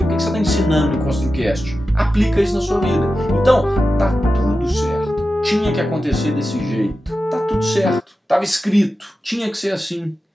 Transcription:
0.00 upright bass E2, grand piano E3 G3 A#3 C4 D4
0.06 trombone E4
0.35 trombone D#4
0.47 upright bass C#2, grand piano F3 G#3 B3 D4 E4
0.77 grand piano E3 G3 A#3 C#4 D#4
0.93 upright bass C2
1.41 upright bass A#1
1.88 upright bass A1
2.21 trombone E4
2.36 upright bass G1
2.41 trombone F4
2.67 trombone F#4
2.81 upright bass F1, grand piano G3 A3 B3 D4 F4
2.87 trombone G4
3.16 trombone A4
3.29 upright bass G1, grand piano G3 A3 B3 D4 F4
3.33 trombone B4
3.63 trombone G4
3.76 upright bass A1, grand piano G3 A3 B3 D4 F4
3.80 trombone D4
4.10 trombone B3
4.23 upright bass B1, grand piano F3 A3 B3 D4 F4
4.28 trombone A3
4.42 trombone D4
4.58 trombone F4
4.70 upright bass D2
4.74 trombone A4
5.06 trombone G#4
5.18 upright bass E2
5.65 upright bass B2, grand piano E3 G#3 B3 D4 E4
6.12 upright bass A2, grand piano G3 A3 B3 C4 E4
6.60 upright bass C3
6.91 muted upright bass stroke
7.06 upright bass E3
7.11 trombone A4
7.53 upright bass A2
7.85 grand piano G3 A3 B3 C4 G4, trombone F4

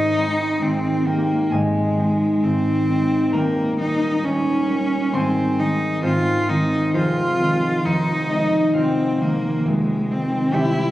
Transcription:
Already playing: harp G#1 G#2 D#4 G#4 C5 D#5 F5 C6, cello D#4
0.16 harp G#3 C4 D#4
0.61 harp G#1 G#2, cello C4
1.04 harp G#3 C4 G5, cello A#3
1.09 harp D#4 G4
1.50 harp G#1 G#2 G#4 D#5 G#5, cello G#3
1.97 harp G#3 C4 D#4
2.43 harp G#1 G#2, cello C4
2.89 harp G#3 C4 D#4
3.30 harp D#1 D#2 A#5, cello A#3
3.36 harp A#4 G5
3.79 harp G3 A#3 C#4, cello D#4
4.23 harp D#1 D#2, cello C#4
4.69 harp G3 A#3 C#4
5.12 harp G#1 G#2 C5 C6, cello C4
5.18 harp G#5
5.59 harp D#3 G#3 C4, cello D#4
6.02 harp G#1 G#2 C4 G#4 C5, cello F4
6.49 harp D#3 G#3 C4, cello D#4
6.93 harp F1 F2 C4 G#4 C5, cello F4
7.39 harp D#3 G#3 C4
7.84 harp F1 F2, cello D#4
8.28 harp D#3 G#3 C4 D#5
8.33 harp D#4
8.73 harp F1 F2 F4 C5 F5, cello C4
9.21 harp D#3 G#3 C4, cello A#3
9.65 harp F1 F2, cello G#3
10.10 harp D#3 G#3 C4, cello C4
10.52 harp C2 C3 G4 E5 G5, cello E4

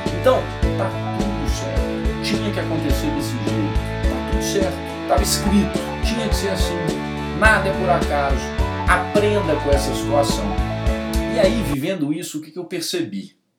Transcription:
Already playing: overdriven electric guitar D3 A3
0.05 upright bass G#1, twelve-string acoustic guitar A3 D4 F#4 A4, reed electric piano D4 F#4 A4, snare, open hi-hat
0.21 snare
0.32 overdriven electric guitar D3, twelve-string acoustic guitar D4 F#4 A4, open hi-hat
0.49 snare
0.62 upright bass A1, twelve-string acoustic guitar A2 E3 A3 C#4 E4 A4, reed electric piano C#4 E4 A4, upright piano B4, kick, open hi-hat
0.79 upright piano C#5
0.90 upright bass A1, overdriven electric guitar E4, upright piano E5, open hi-hat
1.02 upright piano F5
1.06 upright piano F#5
1.19 upright bass A1, twelve-string acoustic guitar A3 C#4 E4 A4, reed electric piano C#4 E4 A4, snare, open hi-hat
1.48 upright bass A1, overdriven electric guitar A3, kick, open hi-hat
1.63 upright piano C#5
1.75 upright bass D2, twelve-string acoustic guitar A2 E3 A3 C#4 E4 A4, reed electric piano C#4 E4 A4, upright piano B4, kick, open hi-hat
2.04 overdriven electric guitar A3, upright piano A4, kick, open hi-hat
2.33 upright bass A1, twelve-string acoustic guitar A3 C#4 E4 A4, reed electric piano C#4 E4 A4, snare, open hi-hat
2.61 overdriven electric guitar E3, twelve-string acoustic guitar A3 C#4 E4 A4, open hi-hat
2.77 snare
2.89 upright bass A1, twelve-string acoustic guitar A2 E3 A3 C#4 E4 A4, reed electric piano C#4 E4 A4, kick, open hi-hat
3.18 upright bass A1, twelve-string acoustic guitar A3 C#4 E4 A4, open hi-hat
3.46 upright bass A1, twelve-string acoustic guitar A3 C#4 E4 A4, reed electric piano C#4 E4 A4, snare, open hi-hat
3.75 upright bass A1, overdriven electric guitar A3, kick, open hi-hat
4.03 upright bass D2, twelve-string acoustic guitar A2 E3 A3 C#4 E4 A4, reed electric piano C#4 E4 A4, kick, open hi-hat
4.32 overdriven electric guitar A3, kick, open hi-hat
4.60 upright bass E2, twelve-string acoustic guitar A3 C#4 E4 A4, reed electric piano C#4 E4 A4, snare, open hi-hat
4.88 overdriven electric guitar E3, twelve-string acoustic guitar A3 C#4 E4 A4, open hi-hat
5.17 upright bass D2, twelve-string acoustic guitar D3 A3 D4 F#4 A4, accordion A3 F#5 D6, reed electric piano D4 F#4 A4, kick, open hi-hat
5.43 upright bass D2, overdriven electric guitar F#4, upright piano G#5, open hi-hat
5.48 upright piano A5
5.62 upright piano E5
5.74 upright bass D2, twelve-string acoustic guitar A3 D4 F#4 A4, reed electric piano D4 F#4, upright piano C5, snare, open hi-hat, tambourine
5.88 upright piano G#5
5.92 upright piano A5
6.03 upright bass D2, overdriven electric guitar A3, upright piano E5, kick, open hi-hat
6.18 upright piano C5
6.28 upright bass F#2, twelve-string acoustic guitar D3 A3 D4, reed electric piano D4 F#4 A4, upright piano G#5, kick, open hi-hat
6.32 twelve-string acoustic guitar F#4 A4, upright piano A5
6.46 upright piano E5
6.60 overdriven electric guitar A3, upright piano C5, kick, open hi-hat
6.88 upright bass D2, twelve-string acoustic guitar A3 D4 F#4 A4, reed electric piano D4 F#4 A4, upright piano D4 F#4, snare, open hi-hat, tambourine
7.04 snare
7.16 overdriven electric guitar D3, twelve-string acoustic guitar D4 F#4 A4, open hi-hat
7.44 upright bass D2, twelve-string acoustic guitar D3 A3 D4 F#4 A4, reed electric piano D4 F#4 A4, accordion E6, kick, open hi-hat
7.73 upright bass D2, overdriven electric guitar F#4, open hi-hat
8.01 upright bass D2, twelve-string acoustic guitar A3 D4 F#4 A4, reed electric piano D4 F#4 A4, snare, open hi-hat, tambourine
8.29 upright bass D2, overdriven electric guitar A3, kick, open hi-hat
8.58 upright bass F#2, twelve-string acoustic guitar D3 A3 D4 F#4 A4, reed electric piano D4 F#4 A4, upright piano A#5, kick, open hi-hat
8.62 upright piano B5
8.80 upright piano A5
8.87 overdriven electric guitar A3, kick, open hi-hat
8.97 upright piano F#5
9.15 upright bass G#1, twelve-string acoustic guitar A3 D4 F#4 A4, reed electric piano D4 F#4 A4, upright piano E5, snare, open hi-hat, tambourine
9.32 upright piano A#5
9.36 upright piano B5
9.44 overdriven electric guitar D3, twelve-string acoustic guitar D4 F#4 A4, open hi-hat
9.56 upright piano A5, snare
9.72 upright bass A1, twelve-string acoustic guitar A2 E3 A3 C#4 E4 A4, reed electric piano C#4 E4 A4, accordion E5 C#6, upright piano F#5, kick, open hi-hat
9.93 upright piano E5
10.00 upright bass A1, overdriven electric guitar E4, open hi-hat
10.07 upright piano A#5
10.12 upright piano B5
10.29 upright bass A1, twelve-string acoustic guitar A3 C#4 E4 A4, reed electric piano C#4 E4 A4, upright piano A5, snare, open hi-hat, tambourine
10.50 upright piano F#5
10.58 upright bass A1, overdriven electric guitar A3, kick, open hi-hat
10.69 upright piano E5
10.83 upright bass D2, twelve-string acoustic guitar A2 A3, reed electric piano C#4 E4, upright piano D#5, kick, open hi-hat
10.87 twelve-string acoustic guitar E3 C#4 E4 A4, reed electric piano A4, upright piano E5
11.15 overdriven electric guitar A3, kick, open hi-hat
11.43 upright bass A1, twelve-string acoustic guitar A3 C#4 E4 A4, reed electric piano C#4 E4 B4, snare, open hi-hat, tambourine

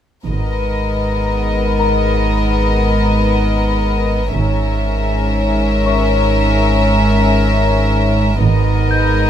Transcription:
0.27 double bass section G#1, sub bass G#1, cello section G#2, violin section B3 A#4 D#5
1.79 celesta A#4 A#5
4.33 double bass section G#1, sub bass G#1, cello section G#2, violin section C#4 A#4 E5
5.86 celesta C#5 C#6
8.40 sub bass G#1, double bass section G#1, cello section G#2, violin section B3 A#4 D#5
8.91 celesta G6

